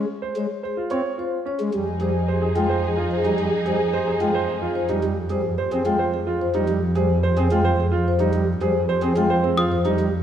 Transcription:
0.22 0.40 C5 medium
0.36 0.46 G#3 medium
0.36 0.54 C#5 medium
0.63 0.82 G#4 medium
0.63 0.81 C5 medium
0.77 0.95 F4 medium
0.91 1.01 C4 medium
0.91 1.09 C#5 medium
1.18 1.36 F4 medium
1.18 1.37 C5 medium
1.46 1.64 C#4 medium
1.46 1.64 C#5 medium
1.60 1.70 G#3 medium
1.73 10.22 F2 medium
1.73 1.84 G3 medium
1.73 4.86 D#4 medium
1.73 4.86 G#4 medium
1.73 1.94 G#4 soft
2.01 2.11 G3 medium
2.01 2.19 G#4 soft
2.01 2.22 G#4 soft
2.01 2.19 C5 medium
2.28 2.46 G4 soft
2.28 2.51 G#4 soft
2.28 2.46 C5 medium
2.42 2.60 G#4 medium
2.56 2.67 G#3 medium
2.56 2.74 F4 medium
2.56 2.79 G#4 medium
2.56 2.74 G5 medium
2.69 2.88 C5 medium
2.84 3.02 G#4 medium
2.84 3.08 G#4 medium
2.96 3.15 F4 medium
3.11 3.29 C5 medium
3.16 3.37 G#4 medium
3.24 3.35 G3 medium
3.24 3.42 D#4 soft
3.39 3.49 G3 medium
3.45 3.65 G#4 medium
3.65 3.77 G3 medium
3.65 3.84 G#4 medium
3.65 3.84 C5 medium
3.75 3.95 G#4 medium
3.93 4.11 G4 medium
3.93 4.11 C5 medium
4.03 4.23 G#4 medium
4.07 4.25 G#4 medium
4.20 4.31 G#3 medium
4.20 4.39 F4 medium
4.20 4.39 G5 medium
4.32 4.53 G#4 soft
4.32 4.53 C5 medium
4.49 4.67 G#4 medium
4.62 4.80 F4 medium
4.62 4.82 G#4 soft
4.75 4.94 C5 medium
4.89 5.00 G3 medium
4.89 5.08 D#4 soft
5.03 5.14 G3 medium
5.30 5.41 G3 medium
5.30 5.49 G#4 medium
5.30 5.49 C5 medium
5.58 5.76 G4 medium
5.58 5.76 C5 medium
5.72 5.83 C4 medium
5.72 5.90 G#4 medium
5.86 5.96 G#3 medium
5.86 6.04 F4 medium
5.86 6.04 G5 medium
5.99 6.18 C5 medium
6.14 6.32 G#4 medium
6.27 6.45 F4 medium
6.41 6.59 C5 medium
6.55 6.65 G3 medium
6.55 6.73 D#4 medium
6.68 6.79 G3 medium
6.95 7.07 G3 medium
6.95 7.14 G#4 medium
6.95 7.14 C5 medium
7.23 7.42 G4 medium
7.23 7.42 C5 medium
7.37 7.48 C4 medium
7.37 7.55 G#4 medium
7.51 7.62 G#3 medium
7.51 7.69 F4 medium
7.51 7.70 G5 medium
7.65 7.83 C5 medium
7.80 7.97 G#4 medium
7.92 8.10 F4 medium
8.08 8.25 C5 medium
8.20 8.30 G3 medium
8.20 8.38 D#4 medium
8.34 8.44 G3 medium
8.61 8.72 G3 medium
8.61 8.79 G#4 medium
8.61 8.79 C5 medium
8.89 9.07 G4 medium
8.89 9.07 C5 medium
9.02 9.13 C4 medium
9.02 9.20 G#4 medium
9.16 9.27 G#3 medium
9.16 9.34 F4 medium
9.16 9.35 G5 medium
9.30 9.48 C5 medium
9.43 9.62 C4 medium
9.43 9.62 G#4 medium
9.57 9.76 F4 medium
9.57 9.76 D#6 medium
9.72 9.89 C5 medium
9.85 9.96 G3 medium
9.85 10.03 D#4 medium
9.99 10.09 G3 medium

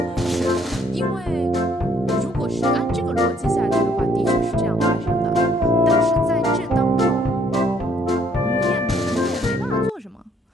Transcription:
0.00 0.94 F3 medium
0.17 0.62 F2 soft
0.17 concert bass drum medium
0.17 snare soft
0.44 0.54 F3 soft
0.44 0.54 A3 soft
0.44 0.54 F4 soft
0.44 0.55 A4 soft
0.44 0.54 C5 soft
0.44 0.55 C5 soft
0.71 1.17 C2 soft
0.71 concert bass drum medium
0.71 snare soft
0.99 1.09 F3 soft
0.99 1.09 A3 soft
0.99 1.08 F4 soft
0.99 1.09 A4 soft
0.99 1.09 C5 soft
1.26 1.71 F2 soft
1.26 2.04 F4 medium
1.26 concert bass drum medium
1.53 1.63 F3 soft
1.53 1.63 A3 soft
1.53 1.63 F4 soft
1.53 1.63 A4 soft
1.53 1.63 C5 soft
1.53 1.64 C5 soft
1.53 snare soft
1.80 2.25 C2 soft
1.80 concert bass drum medium
2.07 2.17 F3 soft
2.07 2.17 A3 soft
2.07 2.20 E4 medium
2.07 2.17 F4 soft
2.07 2.17 A4 soft
2.07 2.17 C5 soft
2.07 2.18 C5 soft
2.07 snare soft
2.35 2.80 A#1 soft
2.35 2.47 D4 medium
2.35 concert bass drum medium
2.62 2.72 F3 soft
2.62 2.72 A#3 soft
2.62 3.13 C4 medium
2.62 2.72 F4 soft
2.62 2.71 A#4 soft
2.62 2.72 D5 soft
2.62 2.72 F5 soft
2.62 snare soft
2.89 3.30 F2 soft
2.89 concert bass drum medium
3.15 3.26 F3 soft
3.15 3.26 A#3 soft
3.15 3.29 A#3 medium
3.15 3.26 F4 soft
3.15 3.26 A#4 soft
3.15 3.27 D5 soft
3.15 3.25 F5 soft
3.15 snare soft
3.43 3.89 A#1 medium
3.43 4.26 G4 medium
3.43 concert bass drum medium
3.70 3.81 G3 soft
3.70 3.81 C4 soft
3.70 3.81 E4 soft
3.70 3.80 C5 soft
3.70 3.81 C5 soft
3.70 3.81 E5 soft
3.70 snare soft
3.98 4.43 A#1 soft
3.98 concert bass drum medium
4.25 4.35 G3 soft
4.25 4.35 C4 soft
4.25 4.35 E4 soft
4.25 4.52 F4 medium
4.25 4.35 C5 soft
4.25 4.35 E5 soft
4.25 snare soft
4.53 4.98 A1 medium
4.53 4.65 E4 medium
4.53 concert bass drum medium
4.79 4.89 A3 soft
4.79 4.89 C4 soft
4.79 4.92 D4 medium
4.79 4.90 F4 soft
4.79 4.89 C5 soft
4.79 4.91 C5 medium
4.79 4.91 F5 medium
4.79 snare soft
5.06 5.52 A1 medium
5.06 5.62 F4 medium
5.06 concert bass drum medium
5.34 5.44 A3 soft
5.34 5.44 C4 soft
5.34 5.45 F4 medium
5.34 5.44 C5 soft
5.34 5.46 C5 medium
5.34 5.46 F5 soft
5.34 snare soft
5.60 6.07 A#1 medium
5.60 6.43 E4 medium
5.60 concert bass drum medium
5.89 5.98 G3 soft
5.89 5.99 D4 soft
5.89 5.99 F4 soft
5.89 5.99 G4 medium
5.89 5.99 A#4 soft
5.89 5.99 F5 medium
5.89 snare soft
6.16 6.61 A#1 medium
6.16 concert bass drum medium
6.43 6.53 G3 soft
6.43 6.53 D4 soft
6.43 6.56 D4 medium
6.43 6.53 F4 soft
6.43 6.53 G4 soft
6.43 6.53 A#4 soft
6.43 6.53 F5 soft
6.43 snare soft
6.70 7.16 C2 medium
6.70 7.48 C4 medium
6.70 concert bass drum medium
6.98 7.08 A3 soft
6.98 7.08 C4 soft
6.98 7.08 F4 soft
6.98 7.08 A4 soft
6.98 7.08 F5 soft
6.98 snare soft
7.25 7.71 C2 medium
7.25 concert bass drum medium
7.51 7.77 G3 medium
7.51 7.62 G3 soft
7.51 7.62 C4 soft
7.51 7.62 E4 soft
7.51 7.61 G4 soft
7.51 7.62 C5 soft
7.51 7.62 E5 soft
7.51 snare soft
7.79 8.25 F2 soft
7.79 9.39 F3 medium
7.79 concert bass drum medium
8.06 8.17 A3 soft
8.06 8.17 C4 soft
8.06 8.17 F4 soft
8.06 8.16 A4 soft
8.06 8.17 C5 soft
8.06 8.16 F5 soft
8.06 snare soft
8.33 8.80 C2 soft
8.33 9.11 D5 medium
8.33 concert bass drum medium
8.61 8.72 A3 soft
8.61 8.71 C4 soft
8.61 8.71 F4 soft
8.61 8.71 C5 soft
8.61 snare soft
8.89 9.34 F2 soft
8.89 concert bass drum medium
8.89 snare soft
9.15 9.25 A3 soft
9.15 9.25 C4 soft
9.15 9.25 F4 soft
9.15 9.43 C5 soft
9.15 9.25 C5 soft
9.43 9.88 C2 soft
9.43 9.55 A#4 soft
9.43 concert bass drum medium
9.43 snare soft
9.70 9.80 A3 soft
9.70 9.80 C4 soft
9.70 9.80 F4 soft
9.70 9.89 A4 soft
9.70 9.80 C5 soft

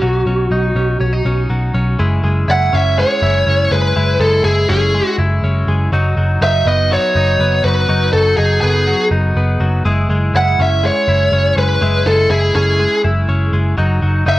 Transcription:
0.00 0.22 B1 loud
0.00 1.49 F#3 medium
0.00 0.26 C#4 medium
0.00 0.50 D#4 medium
0.00 1.45 F#4 medium
0.26 0.47 B1 medium
0.26 0.76 C#4 medium
0.51 0.71 B1 medium
0.51 1.00 D#4 medium
0.75 0.96 B1 loud
0.75 1.01 C#4 medium
1.00 1.20 B1 loud
1.00 1.13 C#4 medium
1.13 2.00 D#4 medium
1.25 1.45 B1 loud
1.25 1.74 C#4 medium
1.50 1.70 B1 medium
1.50 1.99 F#3 medium
1.74 1.95 B1 medium
1.74 2.72 C#4 medium
1.99 2.19 F#1 medium
1.99 2.23 G#3 medium
1.99 2.47 E4 medium
2.23 2.44 F#1 medium
2.23 2.96 G#3 medium
2.48 2.68 F#1 loud
2.48 3.21 E4 medium
2.48 2.75 F#5 loud
2.73 3.03 F#1 loud
2.73 3.46 C#4 medium
2.73 2.99 E5 medium
2.98 3.71 G#3 medium
2.98 3.74 C#5 loud
3.22 3.42 F#1 loud
3.22 3.95 E4 medium
3.47 3.67 F#1 loud
3.47 4.68 C#4 medium
3.71 3.91 F#1 loud
3.71 3.95 G#3 medium
3.71 4.20 B4 loud
3.96 4.16 F#1 loud
3.96 4.19 G#3 medium
3.96 4.44 E4 medium
4.20 4.40 F#1 loud
4.20 4.93 G#3 medium
4.20 4.44 A4 medium
4.44 4.64 F#1 loud
4.44 5.17 E4 medium
4.44 4.68 G#4 medium
4.69 5.00 F#1 loud
4.69 5.43 C#4 medium
4.69 5.15 G#4 medium
4.94 5.67 G#3 medium
5.18 5.39 F#1 loud
5.18 5.92 E4 medium
5.43 5.63 F#1 loud
5.43 5.97 C#4 medium
5.67 5.88 F#1 loud
5.67 5.92 G#3 medium
5.92 6.12 F#1 loud
5.92 6.16 F#3 medium
5.92 6.40 D#4 medium
6.17 6.37 F#1 medium
6.17 6.90 F#3 medium
6.41 6.61 F#1 loud
6.41 7.15 D#4 medium
6.41 6.67 E5 loud
6.66 6.96 F#1 loud
6.66 7.39 B3 medium
6.66 6.92 D#5 loud
6.91 7.64 F#3 medium
6.91 7.61 C#5 loud
7.15 7.35 F#1 loud
7.15 7.88 D#4 medium
7.39 7.60 F#1 loud
7.39 8.62 B3 medium
7.64 7.84 F#1 medium
7.64 7.88 F#3 medium
7.64 8.12 B4 loud
7.89 8.09 F#1 loud
7.89 8.12 F#3 medium
7.89 8.37 D#4 medium
8.13 8.33 F#1 loud
8.13 8.86 F#3 medium
8.13 8.36 A4 medium
8.37 8.58 F#1 medium
8.37 9.10 D#4 medium
8.37 8.60 G#4 medium
8.61 8.93 F#1 medium
8.61 9.35 B3 medium
8.61 9.07 G#4 medium
8.87 9.59 F#3 medium
9.11 9.31 F#1 loud
9.11 9.85 D#4 medium
9.35 9.56 F#1 loud
9.35 9.90 B3 medium
9.60 9.80 F#1 loud
9.60 9.85 F#3 medium
9.85 10.05 F#1 loud
9.85 10.09 G#3 medium
9.85 10.34 E4 medium
10.09 10.30 F#1 loud
10.09 10.82 G#3 medium
10.34 10.54 F#1 loud
10.34 11.07 E4 medium
10.34 10.58 F#5 loud
10.59 10.89 F#1 loud
10.59 11.32 C#4 medium
10.59 10.85 E5 medium
10.83 11.56 G#3 medium
10.83 11.54 C#5 loud
11.08 11.28 F#1 loud
11.08 11.81 E4 medium
11.32 11.52 F#1 loud
11.32 12.54 C#4 medium
11.57 11.77 F#1 medium
11.57 11.81 G#3 medium
11.57 12.07 B4 loud
11.82 12.02 F#1 loud
11.82 12.05 G#3 medium
11.82 12.29 E4 medium
12.06 12.26 F#1 loud
12.06 12.78 G#3 medium
12.06 12.30 A4 medium
12.30 12.50 F#1 loud
12.30 13.03 E4 medium
12.30 12.54 G#4 medium
12.55 12.85 F#1 loud
12.55 13.27 C#4 medium
12.55 13.01 G#4 medium
12.80 13.52 G#3 medium
13.04 13.25 F#1 loud
13.04 13.78 E4 medium
13.28 13.49 F#1 loud
13.28 13.83 C#4 medium
13.52 13.73 F#1 loud
13.52 13.77 G#3 medium
13.78 13.98 F#1 loud
13.78 14.01 F#3 medium
13.78 14.25 D#4 medium
14.02 14.22 F#1 loud
14.02 14.38 F#3 medium
14.26 14.38 F#1 loud
14.26 14.38 D#4 medium
14.26 14.38 E5 loud

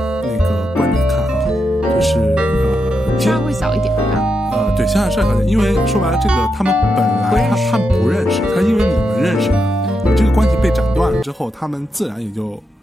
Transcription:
0.00 0.37 D2 medium
0.00 0.19 A3 medium
0.00 0.23 C5 medium
0.22 0.38 A#3 medium
0.22 0.41 D5 medium
0.39 0.91 F2 medium
0.39 0.73 A3 medium
0.39 0.74 C5 medium
0.75 0.91 F3 medium
0.75 0.91 A3 medium
0.75 0.91 C4 medium
0.75 0.91 D4 medium
0.75 0.91 A4 medium
0.75 0.94 F5 medium
0.92 1.44 C2 medium
0.92 1.26 A3 medium
0.92 1.31 D5 medium
1.28 1.45 C4 medium
1.28 1.48 D#5 medium
1.45 1.98 D2 medium
1.45 1.79 F3 medium
1.45 1.85 A4 medium
1.83 1.98 F3 medium
1.83 2.22 A#3 medium
1.83 1.98 A#3 medium
1.83 1.99 C4 medium
1.83 1.99 C#4 medium
1.83 1.99 G4 medium
1.83 2.33 C#5 medium
2.00 2.52 D#2 medium
2.37 2.86 G3 medium
2.37 2.87 A#4 medium
2.53 3.05 C2 medium
2.91 3.57 G3 medium
2.91 3.64 C5 medium
3.07 3.59 A#1 medium
3.07 3.40 F3 medium
3.07 3.40 A#3 medium
3.07 3.40 C4 medium
3.07 3.40 C#4 medium
3.07 3.40 G4 medium
3.60 4.13 A1 medium
3.60 3.95 C4 medium
3.60 3.99 D#5 medium
3.97 4.13 G#3 medium
3.97 4.13 A#3 medium
3.97 4.13 C4 medium
3.97 4.14 C#4 medium
3.97 4.13 D#4 medium
3.97 4.13 G4 medium
3.97 4.14 F5 medium
4.14 4.66 G#1 medium
4.14 4.48 D#4 medium
4.14 4.49 G5 medium
4.51 5.01 C4 medium
4.51 5.06 D#5 medium
4.67 5.20 G1 medium
5.05 5.21 A#3 medium
5.05 5.21 D5 medium
5.21 5.73 G#1 medium
5.21 5.38 G#3 medium
5.21 5.40 C5 medium
5.58 5.74 G3 medium
5.58 5.77 A#4 medium
5.75 6.27 C2 medium
5.75 6.07 G#3 medium
5.75 6.08 A#3 medium
5.75 6.08 C4 medium
5.75 6.09 C4 medium
5.75 6.08 D#4 medium
5.75 6.08 G4 medium
5.75 6.13 F5 medium
6.13 6.28 D#4 medium
6.13 6.29 G5 loud
6.28 6.80 D2 medium
6.28 6.45 F#4 medium
6.28 6.47 A5 loud
6.65 7.32 D4 medium
6.65 7.39 F#5 medium
6.82 7.34 A2 medium
6.82 7.15 F#3 medium
6.82 7.15 A#3 medium
6.82 7.15 C4 soft
6.82 7.15 D4 soft
6.82 7.15 A4 medium
7.36 7.88 A#2 medium
7.36 7.70 A#3 medium
7.36 7.71 D5 medium
7.72 7.89 A3 medium
7.72 7.91 C5 medium
7.90 8.42 F#2 medium
7.90 8.23 F#3 medium
7.90 8.28 A4 medium
8.25 8.41 F3 medium
8.25 8.42 A#3 medium
8.25 8.41 A#3 medium
8.25 8.42 C4 medium
8.25 8.42 D4 medium
8.25 8.42 A4 medium
8.25 8.43 D5 medium
8.43 8.61 G2 medium
8.43 8.76 G3 medium
8.43 8.81 A#4 medium
8.61 8.78 F2 medium
8.78 8.95 D2 medium
8.78 9.29 A3 medium
8.78 9.30 C5 medium
8.97 9.49 A2 medium
9.33 9.49 F3 medium
9.33 9.49 A#3 medium
9.33 9.49 C4 medium
9.33 9.49 D4 medium
9.33 9.49 A4 medium
9.33 9.52 D5 medium
9.50 10.02 G2 medium
9.50 9.85 D4 medium
9.50 9.85 F5 medium
9.87 10.03 A#3 medium
9.87 10.06 D5 medium
10.04 10.56 C2 medium
10.04 10.21 F3 medium
10.04 10.37 F3 medium
10.04 10.37 A#3 medium
10.04 10.37 C4 medium
10.04 10.37 D4 medium
10.04 10.37 A4 medium
10.04 10.22 A4 medium
10.41 10.90 A3 medium
10.41 10.97 C5 loud
10.57 11.10 A#1 medium
10.95 11.11 F3 medium
10.95 11.11 A4 medium
11.11 11.23 C2 medium
11.11 11.23 F3 medium
11.11 11.23 A4 medium

